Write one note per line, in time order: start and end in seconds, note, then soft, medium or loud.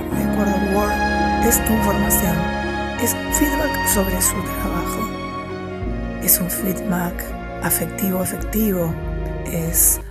0.00 0.12 D#2 loud
0.00 0.12 D#2 medium
0.00 0.13 A#2 medium
0.00 0.12 F#3 medium
0.00 0.11 D#4 medium
0.00 2.94 D#4 medium
0.00 0.14 F4 medium
0.00 0.13 A#4 medium
0.00 0.14 D#5 medium
0.11 1.51 C#2 medium
0.11 2.94 C#2 loud
0.11 2.95 C#2 medium
0.11 2.94 F3 medium
0.11 5.83 C#4 medium
0.11 2.94 F4 medium
0.11 5.83 D#5 medium
0.11 1.51 G#5 loud
0.11 1.57 G#5 loud
0.29 0.58 D#5 medium
0.48 0.76 F4 medium
0.66 0.94 D#5 medium
0.83 1.12 C#5 medium
1.01 1.30 D#5 medium
1.19 1.48 F4 medium
1.39 1.67 D#5 medium
1.55 1.84 G#2 medium
1.55 2.27 A#5 loud
1.55 2.26 A#5 medium
1.55 2.27 A#5 medium
1.74 2.02 D#5 medium
1.92 2.20 F4 medium
2.11 2.38 D#5 medium
2.25 2.56 C#5 medium
2.25 2.97 G#5 loud
2.25 2.98 G#5 medium
2.25 2.98 G#5 loud
2.46 2.74 D#5 medium
2.63 2.91 F4 medium
2.81 2.98 D#5 medium
2.97 5.83 F#1 medium
2.97 4.38 F#2 medium
2.97 5.82 F#2 medium
2.97 5.70 F#3 medium
2.97 5.70 D#4 medium
2.97 5.87 F#4 medium
2.97 3.93 A#5 medium
2.97 4.26 A#5 loud
2.97 4.21 A#5 loud
3.16 3.45 D#5 medium
3.34 3.63 F#4 soft
3.51 3.80 D#5 soft
3.69 3.98 C#5 medium
3.88 4.17 D#5 medium
4.06 4.35 F#4 soft
4.24 4.53 D#5 soft
4.24 4.42 C6 medium
4.24 4.43 C6 medium
4.41 4.71 C#3 medium
4.41 5.50 C#6 medium
4.41 5.51 C#6 medium
4.60 4.89 D#5 soft
4.78 5.07 F#4 soft
4.96 5.25 D#5 soft
5.14 5.43 C#5 soft
5.32 5.61 D#5 soft
5.50 5.79 F#4 medium
5.50 5.71 F#5 medium
5.50 5.68 F#5 medium
5.50 5.69 F#5 medium
5.67 5.86 D#5 soft
5.67 5.86 F5 medium
5.67 5.87 F5 medium
5.67 5.86 F5 medium
5.86 8.80 A#1 medium
5.86 7.27 A#2 medium
5.86 8.80 A#2 medium
5.86 7.27 F3 medium
5.86 8.76 A#3 medium
5.86 7.27 C#4 medium
5.86 10.01 F4 medium
5.86 8.76 C#5 medium
5.86 6.96 D#5 medium
5.86 6.93 D#5 medium
6.04 6.33 C#5 soft
6.22 6.51 F4 soft
6.40 6.69 C#5 soft
6.58 6.87 F4 soft
6.76 7.05 C#5 soft
6.95 7.24 F4 soft
6.95 7.13 C#5 medium
6.95 7.16 C#5 medium
6.95 7.13 C#5 medium
7.11 7.41 C#5 soft
7.11 7.31 D#5 soft
7.11 7.33 D#5 medium
7.11 7.32 D#5 soft
7.29 7.59 F3 soft
7.29 8.77 F3 soft
7.29 8.77 C#4 soft
7.29 8.42 F5 medium
7.29 8.44 F5 medium
7.29 8.42 F5 soft
7.48 7.78 C#5 soft
7.66 7.96 F4 soft
7.84 8.15 C#5 soft
8.03 8.34 F4 soft
8.22 8.53 C#5 soft
8.41 8.72 F4 soft
8.41 8.80 C#5 soft
8.41 8.80 C#5 medium
8.41 8.80 C#5 soft
8.59 8.79 C#5 soft
8.79 10.01 D#2 soft
8.79 10.01 D#3 soft
8.79 10.01 F#3 soft
8.79 10.01 F4 soft
8.79 10.01 A#4 soft
8.79 10.01 D#5 soft
8.79 10.01 D#5 medium
8.79 10.01 D#5 soft
8.98 9.29 A#4 soft
9.17 9.48 F#4 soft
9.35 9.67 A#4 soft
9.55 9.86 F5 soft
9.74 10.01 A#4 soft
9.93 10.01 F#4 soft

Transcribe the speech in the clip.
de acuerdo a Word, es información, es feedback sobre su trabajo. Es un feedback afectivo, efectivo, es